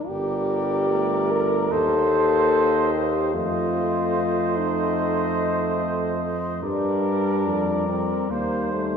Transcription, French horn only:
0.08 G4
1.30 A#4
1.72 A4
2.93 G4
3.34 F4
4.57 D#4
6.64 D4
7.89 C4
8.30 A#3
8.73 A3

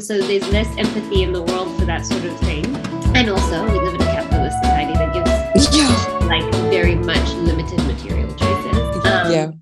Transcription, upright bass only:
3.06 A1
3.36 C#2
3.55 muted upright bass stroke
3.87 F#2
4.00 E2
4.19 muted upright bass stroke
4.31 A1
4.50 muted upright bass stroke
4.63 C#2
4.81 muted upright bass stroke
4.94 E2
5.13 F#2
5.26 C#2
5.45 muted upright bass stroke
5.58 D2
5.89 F#2
6.08 muted upright bass stroke
6.21 A2
6.39 B2
6.51 A2
6.70 muted upright bass stroke
6.84 A1
7.02 muted upright bass stroke
7.15 C#2
7.34 muted upright bass stroke
7.46 E2
7.65 F#2
7.78 C#2
7.96 muted upright bass stroke
8.10 D2
8.28 muted upright bass stroke
8.41 F#2
8.60 muted upright bass stroke
8.73 A2
8.91 B2
9.04 A2
9.22 muted upright bass stroke

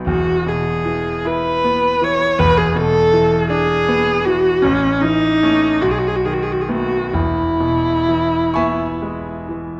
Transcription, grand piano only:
Already playing: B1 F#3 B3 D#4
0.06 E1 E2
0.46 B2
0.85 E3
1.25 E4
1.65 B3
2.02 E3
2.39 E1 E2
2.75 B2
3.13 E3
3.50 D4
3.89 B3
4.27 E3
4.64 A1
5.03 E3
5.43 A3 C#4
5.82 B1
6.26 D#3
6.68 A3 B3
7.13 E1 E2
7.60 B2
8.09 E3
8.54 B3 E5 G#5 C#6
9.02 G#3
9.49 E3

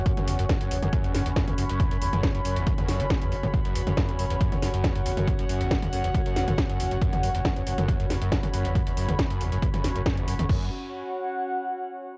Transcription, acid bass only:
0.06 F#2
0.17 F#2
0.28 E2
0.39 F#2
0.49 E2
0.61 F#2
0.71 E2
0.82 F#2
0.93 F#2
1.04 E2
1.14 F#2
1.26 E2
1.36 F#2
1.48 E2
1.58 F#2
1.70 F#2
1.80 E2
1.91 F#2
2.02 E2
2.13 F#2
2.23 E2
2.35 F#2
2.45 F#2
2.56 E2
2.67 F#2
2.78 E2
2.88 F#2
3.00 E3
3.10 A2
3.22 E2
3.32 F#3
3.43 A2
3.54 E2
3.65 F#2
3.75 E2
3.87 F#2
3.97 F#2
4.09 E2
4.19 F#2
4.30 E2
4.41 F#2
4.52 E2
4.62 F#2
4.74 F#2
4.84 E2
4.96 F#2
5.06 E2
5.17 F#2
5.39 F#2
5.49 F#2
5.61 E2
5.71 F#2
5.82 E2
5.93 F#2
6.04 E2
6.15 F#2
6.26 F#2
6.36 E2
6.48 F#2
6.58 E2
6.69 F#2
6.80 E2
6.91 F#2
7.01 F#2
7.13 E2
7.23 F#2
7.35 E2
7.45 F#2
7.56 E2
7.67 F#2
7.78 F#2
7.88 E2
8.00 F#2
8.10 E2
8.22 F#2
8.32 E2
8.43 F#2
8.54 F#2
8.65 E2
8.75 F#2
8.87 E2
8.97 F#2
9.09 E2
9.19 F#2
9.30 F#2
9.41 E2
9.52 F#2
9.62 E2
9.74 F#2
9.84 E2
9.95 F#2
10.06 F#2
10.17 E2
10.28 F#2
10.39 E2
10.49 F#2

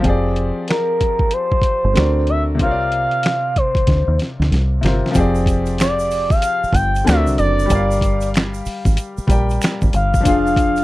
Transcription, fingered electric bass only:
0.05 F1
1.62 muted fingered electric bass stroke
1.84 G1
1.97 D2
2.60 C2
3.88 D2
4.08 D#2
4.40 D2
4.51 C2
4.83 G1
5.16 F1
6.63 muted fingered electric bass stroke
6.73 G1
7.08 D2
7.27 C2
7.39 F#1
7.71 G1
8.66 muted fingered electric bass stroke
8.86 G#1
9.18 muted fingered electric bass stroke
9.29 A#1
9.83 G#1
9.94 G1
10.26 F1

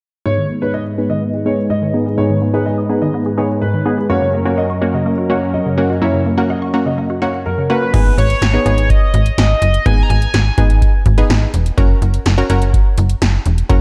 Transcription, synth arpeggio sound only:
0.26 G#2
0.38 D#3
0.50 B3
0.62 G#4
0.74 G#5
0.86 D#6
1.10 D#3
1.22 B3
1.34 G#4
1.46 G#5
1.70 G#2
1.82 D#3
1.94 B3
2.06 G#4
2.18 G#2
2.30 D#3
2.42 B3
2.54 G#4
2.66 G#5
2.78 D#6
3.02 D#3
3.14 B3
3.26 G#4
3.38 G#5
3.62 G#2
3.74 D#3
3.86 B3
3.98 G#4
4.10 F#2
4.22 C#3
4.34 A#3
4.46 F#4
4.58 F#5
4.70 C#6
4.94 C#3
5.06 A#3
5.18 F#4
5.30 F#5
5.54 F#2
5.66 C#3
5.78 A#3
5.90 F#4
6.02 F#2
6.14 C#3
6.26 A#3
6.38 F#4
6.50 F#5
6.62 C#6
6.86 C#3
6.98 A#3
7.10 F#4
7.22 F#5
7.46 F#2
7.58 C#3
7.70 A#3
7.82 F#4

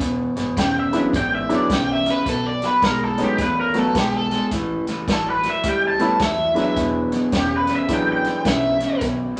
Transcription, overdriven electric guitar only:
0.60 G5
0.80 E5
1.17 G5
1.35 E5
1.55 D5
1.73 G5
1.93 E5
2.11 B4
2.29 A4
2.47 D5
2.65 B4
2.85 A#4
3.05 A4
3.24 G4
3.42 B4
3.61 A#4
3.79 A4
3.99 G4
4.17 A4
5.12 A4
5.30 B4
5.50 E5
5.69 G5
5.88 A5
6.24 E5
7.37 G4
7.57 B4
7.76 E5
7.94 G5
8.13 G5
8.49 E5

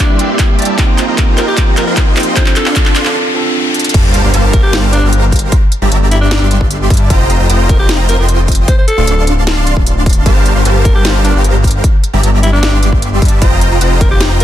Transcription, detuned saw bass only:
0.09 G1
0.58 G1
0.78 F1
1.18 F1
2.66 D1
3.94 G1
4.24 G1
4.34 G1
5.03 G1
5.82 G1
5.92 G1
6.41 G1
6.90 G2
7.10 F1
7.40 F1
7.49 F1
8.19 F1
8.98 D1
9.07 D1
9.57 D1
9.77 D1
10.26 G1
10.56 G1
10.65 G1
11.35 G1
12.14 G1
12.23 G1
12.73 G1
13.22 G2
13.42 F1
13.71 F1
13.81 F1

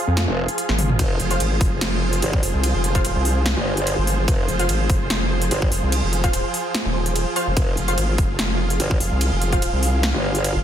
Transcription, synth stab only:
Already playing: F4 C5 F5
1.31 F4 C5 F5
2.95 F4 C5 F5
4.59 F4 C5 F5
6.24 F4 C5 F5
7.36 F4 C5 F5
7.88 F4 C5 F5
9.53 F4 C5 F5

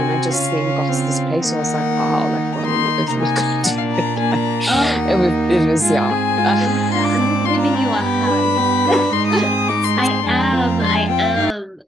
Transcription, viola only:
Already playing: C4
0.33 C#4
0.89 C4
1.44 A#3
2.55 A#3
3.10 A#3
3.66 A#3
4.19 A#3
4.73 A#3
5.83 G#3
6.10 C4
6.38 G#3
6.67 C4
6.93 D4
7.21 C4
7.48 D4
7.74 C4
8.03 B3
8.30 D4
8.57 B3
8.86 D4
9.15 G#3
9.42 C4
9.69 G#3
9.98 C4
10.25 G#3
10.53 C4
10.81 G#3
11.09 C4
11.38 D#4

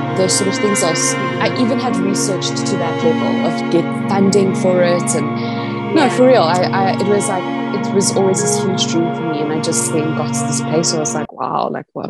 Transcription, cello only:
0.02 C4
1.69 A#3
2.23 C#4
3.90 G#3
5.57 A#3
6.60 D#4
6.68 C#4
7.79 G#3
8.90 A#3

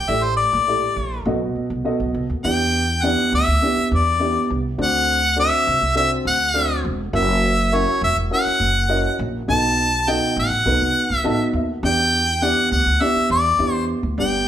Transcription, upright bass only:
0.09 A1
0.53 A#1
0.96 A#1
1.25 B1
1.56 muted upright bass stroke
1.70 C2
2.00 B1
2.14 C2
2.30 D#2
2.44 E2
3.32 D2
3.48 D2
3.77 muted upright bass stroke
3.91 E2
4.50 C2
4.78 D2
5.67 C2
5.81 C2
6.25 D2
6.85 E1
7.13 F#1
8.01 E1
8.17 E1
8.46 muted upright bass stroke
8.60 F#1
9.19 A#1
9.48 B1
10.36 A1
10.50 A1
10.66 B1
10.80 C2
11.10 B1
11.25 A1
11.53 D#2
11.83 E2
12.72 D2
12.86 D2
13.15 muted upright bass stroke
13.30 E2
13.59 E2
14.03 D2
14.18 G1

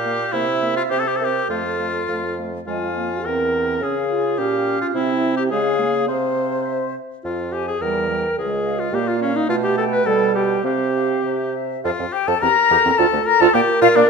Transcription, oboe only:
Already playing: G4
0.32 E4
0.76 F4
0.90 G4
0.99 A4
1.08 G4
1.16 A4
1.24 G4
1.50 F4
2.67 F4
3.26 A#4
3.83 G#4
4.38 G4
4.81 F4
4.95 E4
5.37 G4
5.51 G#4
6.08 C5
7.24 F4
7.52 G4
7.68 G#4
7.82 A#4
8.39 G#4
8.80 F4
8.94 G4
9.08 F4
9.22 C#4
9.36 D#4
9.50 F4
9.64 G4
9.78 A4
9.91 B4
10.06 A4
10.35 G4
10.66 G4
11.85 F4
12.13 G4
12.27 A4
12.42 A#4
12.98 A4
13.26 A#4
13.40 A4
13.54 G4
13.81 F4
13.96 D4

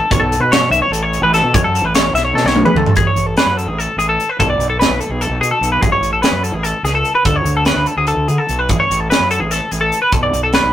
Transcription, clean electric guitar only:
Already playing: A4
0.11 C#5
0.20 A4
0.41 B4
0.52 C#5
0.71 E5
0.82 C#5
0.92 A4
1.03 C#5
1.23 B4
1.34 A4
1.54 C#5
1.64 A4
1.85 B4
1.95 C#5
2.15 E5
2.25 C#5
2.35 A4
2.46 C#5
2.65 B4
2.77 A4
2.97 G#4
3.07 C#5
3.27 A4
3.38 B4
3.57 A4
3.68 G#4
3.79 A4
3.99 G#4
4.09 A4
4.29 B4
4.40 A4
4.50 D5
4.70 A4
4.80 B4
5.00 A4
5.10 G#4
5.21 A4
5.41 G#4
5.51 A4
5.72 B4
5.81 G#4
5.92 C#5
6.13 A4
6.22 B4
6.43 A4
6.54 G#4
6.63 A4
6.85 G#4
6.95 A4
7.15 B4
7.26 A4
7.36 C#5
7.57 A4
7.66 B4
7.87 A4
7.98 G#4
8.08 A4
8.28 G#4
8.38 A4
8.59 B4
8.70 G#4
8.80 C#5
9.00 A4
9.10 B4
9.31 A4
9.40 G#4
9.51 A4
9.71 G#4
9.81 A4
10.02 B4
10.13 A4
10.23 D5
10.43 A4
10.55 B4

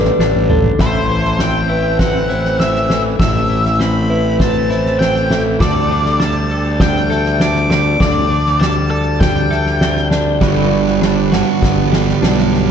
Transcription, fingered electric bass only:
0.19 A1
0.79 A1
3.19 A1
5.60 D2
8.00 D2
10.41 G1
11.62 G1
12.22 B1

